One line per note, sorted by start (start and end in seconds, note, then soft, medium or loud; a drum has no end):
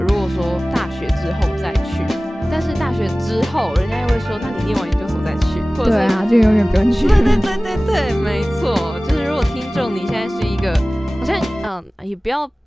0.00 0.11 F3 medium
0.00 0.06 G3 medium
0.00 0.11 A3 medium
0.00 0.08 C4 medium
0.00 0.09 E4 medium
0.00 0.12 F4 loud
0.00 0.11 E5 medium
0.06 1.05 C2 loud
0.06 2.73 C3 medium
0.06 0.94 G3 medium
0.06 0.94 A#3 medium
0.06 2.73 A#3 medium
0.06 0.95 C4 medium
0.06 0.95 D4 medium
0.06 0.95 E4 medium
0.06 2.71 D5 medium
0.06 2.71 E5 medium
0.06 2.73 E5 medium
0.06 2.71 G5 medium
0.06 kick loud
0.06 crash medium
0.10 0.43 E4 loud
0.42 1.06 E4 medium
0.42 closed hi-hat medium
0.42 muted conga soft
0.59 closed hi-hat soft
0.76 snare loud
0.76 closed hi-hat medium
0.76 high conga medium
0.93 closed hi-hat soft
1.09 1.66 D2 medium
1.09 kick medium
1.09 closed hi-hat medium
1.09 low conga medium
1.25 closed hi-hat soft
1.42 1.79 G4 loud
1.42 kick medium
1.42 closed hi-hat medium
1.42 muted conga medium
1.74 2.18 G3 medium
1.74 2.18 A#3 medium
1.74 2.18 C4 medium
1.74 2.19 D4 medium
1.74 2.13 D4 medium
1.74 2.19 E4 medium
1.74 muted fingered electric bass stroke soft
1.74 kick medium
1.74 closed hi-hat medium
1.74 muted conga soft
1.92 2.06 E2 medium
1.92 closed hi-hat medium
2.08 2.37 E4 medium
2.08 snare loud
2.08 closed hi-hat medium
2.08 high conga medium
2.26 closed hi-hat soft
2.37 2.62 G3 medium
2.37 2.63 A#3 medium
2.37 2.63 C4 medium
2.37 2.46 E4 medium
2.41 2.71 E1 medium
2.41 2.63 D4 medium
2.41 2.64 E4 medium
2.41 3.77 F4 loud
2.41 open hi-hat soft
2.41 high conga medium
2.59 snare soft
2.59 closed hi-hat medium
2.59 high conga medium
2.73 3.71 F1 loud
2.73 5.39 F3 medium
2.73 3.60 G3 medium
2.73 3.61 A3 medium
2.73 3.61 C4 medium
2.73 5.39 C4 medium
2.73 3.61 D4 medium
2.73 3.61 F4 medium
2.73 5.38 F4 medium
2.73 5.39 A4 medium
2.73 5.38 D5 medium
2.73 5.38 A5 medium
2.73 closed hi-hat loud
2.73 muted conga soft
2.93 closed hi-hat soft
3.08 closed hi-hat medium
3.08 muted conga soft
3.26 closed hi-hat soft
3.42 snare loud
3.42 closed hi-hat medium
3.42 high conga medium
3.58 3.90 D5 medium
3.76 4.33 G1 medium
3.76 kick medium
3.76 closed hi-hat medium
3.76 low conga medium
3.92 4.07 A4 medium
3.92 4.08 C5 medium
3.92 closed hi-hat soft
4.08 4.24 F4 medium
4.08 4.24 A4 medium
4.08 kick medium
4.08 closed hi-hat medium
4.08 muted conga medium
4.08 low conga medium
4.25 5.22 D4 medium
4.25 5.21 F4 medium
4.41 4.85 G3 medium
4.41 4.85 A3 medium
4.41 4.85 C4 medium
4.41 4.85 D4 medium
4.41 4.86 F4 medium
4.41 4.58 F4 medium
4.41 muted fingered electric bass stroke soft
4.41 closed hi-hat medium
4.41 muted conga soft
4.41 low conga medium
4.58 4.73 A1 medium
4.58 5.11 D4 medium
4.58 snare soft
4.58 closed hi-hat medium
4.74 snare loud
4.74 closed hi-hat medium
4.74 high conga medium
4.92 kick loud
5.07 5.37 D2 medium
5.07 5.30 G3 medium
5.07 5.30 A3 medium
5.07 5.30 C4 medium
5.07 5.30 D4 medium
5.07 6.11 D#4 loud
5.07 5.30 F4 medium
5.07 closed hi-hat medium
5.07 high conga medium
5.26 closed hi-hat medium
5.26 high conga soft
5.40 5.99 D#2 loud
5.40 8.06 D#3 medium
5.40 6.27 G3 medium
5.40 6.28 A#3 medium
5.40 8.06 A#3 medium
5.40 6.28 D#4 medium
5.40 6.29 F4 medium
5.40 10.71 G4 medium
5.40 8.05 G4 medium
5.40 6.28 D5 medium
5.40 8.05 D#5 medium
5.40 8.05 A#5 medium
5.40 kick loud
5.40 closed hi-hat loud
5.40 muted conga soft
5.75 closed hi-hat medium
5.75 muted conga soft
5.92 closed hi-hat soft
6.09 6.77 F4 medium
6.09 snare loud
6.09 closed hi-hat medium
6.09 high conga medium
6.43 6.99 F2 medium
6.43 kick medium
6.43 closed hi-hat medium
6.43 low conga medium
6.59 closed hi-hat medium
6.76 7.42 G4 loud
6.76 kick medium
6.76 closed hi-hat medium
6.76 muted conga medium
7.06 7.51 G3 medium
7.06 7.51 A#3 medium
7.06 7.52 D#4 medium
7.06 7.52 F4 medium
7.06 7.51 D5 medium
7.06 muted fingered electric bass stroke soft
7.06 kick medium
7.06 closed hi-hat medium
7.06 muted conga soft
7.26 7.40 G2 medium
7.26 closed hi-hat medium
7.42 7.61 G4 medium
7.42 snare loud
7.42 closed hi-hat medium
7.42 high conga medium
7.60 8.11 A4 medium
7.74 8.04 C#2 medium
7.74 7.96 G3 medium
7.74 7.96 A#3 medium
7.74 7.97 D4 medium
7.74 7.97 D#4 medium
7.74 7.97 F4 medium
7.74 open hi-hat soft
7.74 high conga medium
7.93 closed hi-hat medium
7.93 high conga medium
8.08 9.09 D2 loud
8.08 8.94 G3 medium
8.08 8.95 A#3 medium
8.08 11.67 A#3 medium
8.08 8.95 C4 medium
8.08 8.95 D4 medium
8.08 8.16 E4 medium
8.08 10.71 G4 medium
8.08 8.25 G4 loud
8.08 10.71 F5 medium
8.08 10.71 D6 medium
8.08 closed hi-hat medium
8.16 8.98 F4 medium
8.26 8.78 A#4 loud
8.42 closed hi-hat medium
8.42 muted conga soft
8.59 closed hi-hat soft
8.76 8.93 A4 loud
8.76 snare loud
8.76 closed hi-hat medium
8.76 high conga medium
8.94 9.08 A4 medium
9.09 9.88 E2 medium
9.09 9.46 A#4 medium
9.09 kick medium
9.09 closed hi-hat medium
9.09 low conga medium
9.25 closed hi-hat medium
9.42 kick medium
9.42 snare medium
9.42 muted conga medium
9.42 low conga medium
9.60 snare medium
9.74 10.18 G3 medium
9.74 10.18 A#3 medium
9.74 10.18 C4 medium
9.74 10.18 D4 medium
9.74 10.19 F4 medium
9.74 10.72 F4 loud
9.74 high tom medium
9.74 muted conga soft
9.74 low conga medium
10.08 mid tom medium
10.08 high conga medium
10.41 10.75 B1 medium
10.41 10.63 G3 medium
10.41 10.63 A#3 medium
10.41 10.63 C4 medium
10.41 10.64 D4 medium
10.41 10.64 F4 medium
10.41 floor tom medium
10.41 high conga medium
10.58 floor tom medium
10.58 high conga medium
10.73 11.67 C2 loud
10.73 11.67 C3 medium
10.73 11.60 G3 medium
10.73 11.61 A#3 medium
10.73 11.61 C4 medium
10.73 11.61 D4 medium
10.73 11.62 E4 medium
10.73 11.07 E4 medium
10.73 11.67 G4 medium
10.73 11.67 D5 medium
10.73 11.67 E5 medium
10.73 11.67 C6 medium
10.73 kick loud
10.73 closed hi-hat loud
10.73 muted conga soft
10.93 closed hi-hat soft
11.08 11.67 E4 medium
11.08 closed hi-hat medium
11.08 muted conga soft
11.26 closed hi-hat soft
11.41 snare loud
11.41 closed hi-hat medium
11.41 high conga medium
11.59 closed hi-hat soft